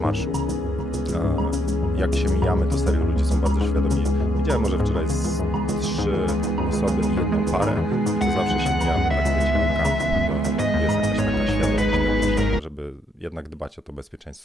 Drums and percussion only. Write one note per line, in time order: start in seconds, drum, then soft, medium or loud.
0.34 cabasa medium
0.34 low woodblock soft
0.49 cabasa soft
0.94 cabasa medium
1.08 cabasa soft
1.38 low woodblock soft
1.53 cabasa medium
1.68 cabasa soft
2.13 cabasa medium
2.27 cabasa medium
2.42 low woodblock soft
2.72 cabasa medium
2.87 cabasa soft
3.31 cabasa medium
3.46 cabasa soft
3.46 low woodblock soft
3.91 cabasa medium
4.05 cabasa medium
4.50 cabasa medium
4.50 low woodblock soft
4.65 cabasa medium
5.09 cabasa medium
5.24 cabasa soft
5.54 low woodblock soft
5.69 cabasa medium
5.84 cabasa soft
6.28 cabasa medium
6.43 cabasa soft
6.58 low woodblock soft
6.88 cabasa medium
7.03 cabasa medium
7.47 cabasa medium
7.62 cabasa medium
7.62 low woodblock soft
8.07 cabasa medium
8.21 cabasa soft
8.66 cabasa medium
8.81 cabasa soft
8.81 low woodblock soft
9.25 cabasa medium
9.40 cabasa soft
9.85 cabasa medium
9.85 low woodblock soft
10.00 cabasa soft
10.44 cabasa medium
10.59 cabasa soft
10.89 low woodblock soft
11.04 cabasa medium
11.18 cabasa soft
11.63 cabasa medium
11.78 cabasa soft
11.93 low woodblock soft
12.22 cabasa medium
12.37 cabasa soft